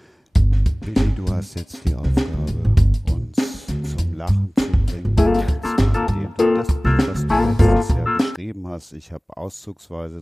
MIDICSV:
0, 0, Header, 1, 6, 480
1, 0, Start_track
1, 0, Key_signature, -2, "minor"
1, 0, Tempo, 602410
1, 285, Time_signature, 4, 2, 24, 8
1, 6660, End_track
2, 0, Start_track
2, 0, Title_t, "Clean electric guitar"
2, 0, Program_c, 0, 27
2, 4122, Note_on_c, 0, 58, 73
2, 4128, Note_on_c, 0, 65, 75
2, 4136, Note_on_c, 0, 69, 78
2, 4289, Note_off_c, 0, 58, 0
2, 4292, Note_off_c, 0, 65, 0
2, 4297, Note_off_c, 0, 69, 0
2, 4490, Note_on_c, 0, 69, 56
2, 4500, Note_on_c, 0, 65, 51
2, 4502, Note_on_c, 0, 58, 52
2, 4596, Note_off_c, 0, 58, 0
2, 4600, Note_off_c, 0, 65, 0
2, 4610, Note_off_c, 0, 69, 0
2, 4737, Note_on_c, 0, 69, 68
2, 4743, Note_on_c, 0, 65, 63
2, 4753, Note_on_c, 0, 58, 58
2, 4837, Note_off_c, 0, 58, 0
2, 4844, Note_off_c, 0, 65, 0
2, 4848, Note_off_c, 0, 69, 0
2, 5090, Note_on_c, 0, 58, 70
2, 5096, Note_on_c, 0, 65, 93
2, 5098, Note_on_c, 0, 69, 91
2, 5254, Note_off_c, 0, 58, 0
2, 5257, Note_off_c, 0, 65, 0
2, 5258, Note_off_c, 0, 69, 0
2, 5457, Note_on_c, 0, 69, 57
2, 5466, Note_on_c, 0, 65, 53
2, 5474, Note_on_c, 0, 58, 48
2, 5575, Note_off_c, 0, 69, 0
2, 5579, Note_off_c, 0, 65, 0
2, 5583, Note_off_c, 0, 58, 0
2, 5817, Note_on_c, 0, 58, 80
2, 5824, Note_on_c, 0, 65, 72
2, 5830, Note_on_c, 0, 69, 82
2, 5935, Note_off_c, 0, 69, 0
2, 5946, Note_off_c, 0, 65, 0
2, 5977, Note_off_c, 0, 58, 0
2, 6050, Note_on_c, 0, 58, 77
2, 6055, Note_on_c, 0, 65, 89
2, 6067, Note_on_c, 0, 69, 86
2, 6214, Note_off_c, 0, 58, 0
2, 6217, Note_off_c, 0, 65, 0
2, 6222, Note_off_c, 0, 69, 0
2, 6421, Note_on_c, 0, 69, 56
2, 6429, Note_on_c, 0, 65, 54
2, 6435, Note_on_c, 0, 58, 45
2, 6521, Note_off_c, 0, 58, 0
2, 6525, Note_off_c, 0, 65, 0
2, 6532, Note_off_c, 0, 69, 0
2, 6660, End_track
3, 0, Start_track
3, 0, Title_t, "Upright bass"
3, 0, Program_c, 1, 32
3, 285, Note_on_c, 1, 31, 89
3, 489, Note_off_c, 1, 31, 0
3, 768, Note_on_c, 1, 31, 75
3, 875, Note_off_c, 1, 31, 0
3, 1012, Note_on_c, 1, 43, 82
3, 1117, Note_off_c, 1, 43, 0
3, 1625, Note_on_c, 1, 36, 81
3, 1715, Note_off_c, 1, 36, 0
3, 1861, Note_on_c, 1, 38, 79
3, 1953, Note_off_c, 1, 38, 0
3, 1979, Note_on_c, 1, 33, 81
3, 2081, Note_off_c, 1, 33, 0
3, 2109, Note_on_c, 1, 32, 89
3, 2197, Note_off_c, 1, 32, 0
3, 2210, Note_on_c, 1, 31, 87
3, 2316, Note_off_c, 1, 31, 0
3, 2453, Note_on_c, 1, 34, 74
3, 2557, Note_off_c, 1, 34, 0
3, 2936, Note_on_c, 1, 38, 84
3, 3135, Note_off_c, 1, 38, 0
3, 3173, Note_on_c, 1, 41, 71
3, 3277, Note_off_c, 1, 41, 0
3, 3414, Note_on_c, 1, 43, 84
3, 3518, Note_off_c, 1, 43, 0
3, 3773, Note_on_c, 1, 31, 77
3, 3869, Note_off_c, 1, 31, 0
3, 4023, Note_on_c, 1, 32, 84
3, 4129, Note_off_c, 1, 32, 0
3, 4129, Note_on_c, 1, 31, 96
3, 4331, Note_off_c, 1, 31, 0
3, 4612, Note_on_c, 1, 31, 88
3, 4717, Note_off_c, 1, 31, 0
3, 4845, Note_on_c, 1, 43, 93
3, 4953, Note_off_c, 1, 43, 0
3, 5454, Note_on_c, 1, 36, 90
3, 5549, Note_off_c, 1, 36, 0
3, 5692, Note_on_c, 1, 38, 84
3, 5789, Note_off_c, 1, 38, 0
3, 5809, Note_on_c, 1, 33, 81
3, 5916, Note_off_c, 1, 33, 0
3, 5933, Note_on_c, 1, 32, 82
3, 6029, Note_off_c, 1, 32, 0
3, 6053, Note_on_c, 1, 31, 97
3, 6158, Note_off_c, 1, 31, 0
3, 6291, Note_on_c, 1, 34, 81
3, 6397, Note_off_c, 1, 34, 0
3, 6660, End_track
4, 0, Start_track
4, 0, Title_t, "Muted clean electric guitar strokes"
4, 4362, Note_on_c, 9, 29, 35
4, 4441, Note_off_c, 9, 29, 0
4, 4620, Note_on_c, 9, 29, 40
4, 4700, Note_off_c, 9, 29, 0
4, 4857, Note_on_c, 9, 29, 47
4, 4937, Note_off_c, 9, 29, 0
4, 4977, Note_on_c, 9, 29, 39
4, 5057, Note_off_c, 9, 29, 0
4, 5336, Note_on_c, 9, 29, 43
4, 5416, Note_off_c, 9, 29, 0
4, 5705, Note_on_c, 9, 29, 43
4, 5785, Note_off_c, 9, 29, 0
4, 5944, Note_on_c, 9, 29, 51
4, 6024, Note_off_c, 9, 29, 0
4, 6300, Note_on_c, 9, 29, 50
4, 6380, Note_off_c, 9, 29, 0
4, 6660, End_track
5, 0, Start_track
5, 0, Title_t, "Muted upright bass strokes"
5, 659, Note_on_c, 9, 29, 44
5, 739, Note_off_c, 9, 29, 0
5, 1490, Note_on_c, 9, 29, 41
5, 1570, Note_off_c, 9, 29, 0
5, 2822, Note_on_c, 9, 29, 43
5, 2901, Note_off_c, 9, 29, 0
5, 3653, Note_on_c, 9, 29, 41
5, 3733, Note_off_c, 9, 29, 0
5, 4494, Note_on_c, 9, 29, 44
5, 4574, Note_off_c, 9, 29, 0
5, 5329, Note_on_c, 9, 29, 40
5, 5409, Note_off_c, 9, 29, 0
5, 6660, End_track
6, 0, Start_track
6, 0, Title_t, "Drums"
6, 280, Note_on_c, 9, 42, 77
6, 284, Note_on_c, 9, 36, 104
6, 360, Note_off_c, 9, 42, 0
6, 364, Note_off_c, 9, 36, 0
6, 413, Note_on_c, 9, 38, 25
6, 493, Note_off_c, 9, 38, 0
6, 525, Note_on_c, 9, 42, 73
6, 526, Note_on_c, 9, 36, 77
6, 605, Note_off_c, 9, 42, 0
6, 606, Note_off_c, 9, 36, 0
6, 651, Note_on_c, 9, 38, 31
6, 731, Note_off_c, 9, 38, 0
6, 765, Note_on_c, 9, 42, 79
6, 767, Note_on_c, 9, 38, 95
6, 845, Note_off_c, 9, 42, 0
6, 847, Note_off_c, 9, 38, 0
6, 1011, Note_on_c, 9, 42, 67
6, 1090, Note_off_c, 9, 42, 0
6, 1253, Note_on_c, 9, 42, 80
6, 1332, Note_off_c, 9, 42, 0
6, 1383, Note_on_c, 9, 38, 35
6, 1462, Note_off_c, 9, 38, 0
6, 1487, Note_on_c, 9, 36, 79
6, 1488, Note_on_c, 9, 42, 64
6, 1567, Note_off_c, 9, 36, 0
6, 1568, Note_off_c, 9, 42, 0
6, 1619, Note_on_c, 9, 38, 31
6, 1699, Note_off_c, 9, 38, 0
6, 1729, Note_on_c, 9, 38, 90
6, 1735, Note_on_c, 9, 42, 75
6, 1809, Note_off_c, 9, 38, 0
6, 1815, Note_off_c, 9, 42, 0
6, 1971, Note_on_c, 9, 42, 73
6, 2050, Note_off_c, 9, 42, 0
6, 2208, Note_on_c, 9, 36, 116
6, 2210, Note_on_c, 9, 42, 79
6, 2288, Note_off_c, 9, 36, 0
6, 2290, Note_off_c, 9, 42, 0
6, 2342, Note_on_c, 9, 42, 45
6, 2421, Note_off_c, 9, 42, 0
6, 2450, Note_on_c, 9, 36, 74
6, 2451, Note_on_c, 9, 42, 70
6, 2529, Note_off_c, 9, 36, 0
6, 2531, Note_off_c, 9, 42, 0
6, 2690, Note_on_c, 9, 42, 89
6, 2692, Note_on_c, 9, 38, 93
6, 2770, Note_off_c, 9, 42, 0
6, 2772, Note_off_c, 9, 38, 0
6, 2934, Note_on_c, 9, 42, 62
6, 2939, Note_on_c, 9, 38, 30
6, 3014, Note_off_c, 9, 42, 0
6, 3019, Note_off_c, 9, 38, 0
6, 3059, Note_on_c, 9, 38, 30
6, 3138, Note_off_c, 9, 38, 0
6, 3174, Note_on_c, 9, 42, 93
6, 3254, Note_off_c, 9, 42, 0
6, 3405, Note_on_c, 9, 42, 62
6, 3485, Note_off_c, 9, 42, 0
6, 3645, Note_on_c, 9, 38, 105
6, 3651, Note_on_c, 9, 42, 78
6, 3725, Note_off_c, 9, 38, 0
6, 3730, Note_off_c, 9, 42, 0
6, 3773, Note_on_c, 9, 36, 80
6, 3853, Note_off_c, 9, 36, 0
6, 3886, Note_on_c, 9, 42, 82
6, 3889, Note_on_c, 9, 38, 26
6, 3966, Note_off_c, 9, 42, 0
6, 3968, Note_off_c, 9, 38, 0
6, 4124, Note_on_c, 9, 42, 89
6, 4127, Note_on_c, 9, 36, 109
6, 4204, Note_off_c, 9, 42, 0
6, 4207, Note_off_c, 9, 36, 0
6, 4258, Note_on_c, 9, 42, 43
6, 4259, Note_on_c, 9, 38, 27
6, 4338, Note_off_c, 9, 38, 0
6, 4338, Note_off_c, 9, 42, 0
6, 4369, Note_on_c, 9, 42, 73
6, 4371, Note_on_c, 9, 36, 79
6, 4449, Note_off_c, 9, 42, 0
6, 4451, Note_off_c, 9, 36, 0
6, 4496, Note_on_c, 9, 38, 32
6, 4576, Note_off_c, 9, 38, 0
6, 4605, Note_on_c, 9, 42, 92
6, 4607, Note_on_c, 9, 38, 96
6, 4684, Note_off_c, 9, 42, 0
6, 4686, Note_off_c, 9, 38, 0
6, 4734, Note_on_c, 9, 42, 48
6, 4813, Note_off_c, 9, 42, 0
6, 4846, Note_on_c, 9, 42, 70
6, 4925, Note_off_c, 9, 42, 0
6, 5090, Note_on_c, 9, 42, 91
6, 5170, Note_off_c, 9, 42, 0
6, 5330, Note_on_c, 9, 36, 85
6, 5330, Note_on_c, 9, 42, 65
6, 5409, Note_off_c, 9, 36, 0
6, 5409, Note_off_c, 9, 42, 0
6, 5463, Note_on_c, 9, 38, 32
6, 5543, Note_off_c, 9, 38, 0
6, 5568, Note_on_c, 9, 38, 94
6, 5574, Note_on_c, 9, 42, 82
6, 5648, Note_off_c, 9, 38, 0
6, 5654, Note_off_c, 9, 42, 0
6, 5812, Note_on_c, 9, 46, 83
6, 5891, Note_off_c, 9, 46, 0
6, 6049, Note_on_c, 9, 42, 85
6, 6051, Note_on_c, 9, 36, 104
6, 6129, Note_off_c, 9, 42, 0
6, 6130, Note_off_c, 9, 36, 0
6, 6178, Note_on_c, 9, 38, 30
6, 6258, Note_off_c, 9, 38, 0
6, 6290, Note_on_c, 9, 42, 75
6, 6291, Note_on_c, 9, 36, 83
6, 6370, Note_off_c, 9, 42, 0
6, 6371, Note_off_c, 9, 36, 0
6, 6528, Note_on_c, 9, 42, 91
6, 6530, Note_on_c, 9, 38, 96
6, 6608, Note_off_c, 9, 42, 0
6, 6610, Note_off_c, 9, 38, 0
6, 6660, End_track
0, 0, End_of_file